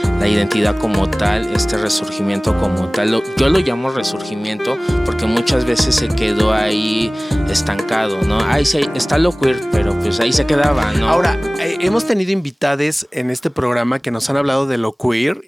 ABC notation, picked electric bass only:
X:1
M:4/4
L:1/16
Q:"Swing 16ths" 1/4=99
K:Fdor
V:1 name="Picked electric bass" clef=bass
F,,3 z3 E,,3 z6 z | F,,3 z3 E,,2 z8 | E,,3 z3 D,,3 z6 z | E,,3 z3 D,,3 z6 z |
F,,3 z3 E,,3 z6 z |]